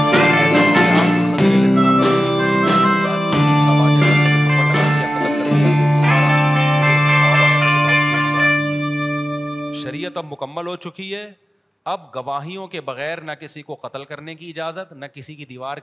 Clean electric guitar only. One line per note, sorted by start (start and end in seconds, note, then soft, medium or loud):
0.13 0.33 C5 loud
0.33 0.54 A4 medium
0.55 0.74 C5 medium
0.75 1.24 A4 loud
4.02 4.25 F5 medium
4.25 4.49 D5 medium
4.49 4.73 C5 medium
4.74 5.34 A4 medium
6.03 6.28 C4 medium
6.03 6.28 A4 medium
6.29 6.54 C4 medium
6.29 6.55 A4 medium
6.56 6.80 C4 medium
6.56 6.81 A4 medium
6.82 7.07 A4 medium
6.82 7.08 C5 medium
7.09 7.33 A4 medium
7.09 7.34 C5 medium
7.34 7.59 A4 medium
7.34 7.61 C5 medium
7.61 7.86 F4 medium
7.61 7.87 D5 medium
7.88 8.12 F4 medium
7.88 8.13 D5 medium
8.14 8.39 F4 medium
8.14 8.38 D5 medium
8.40 11.70 D5 medium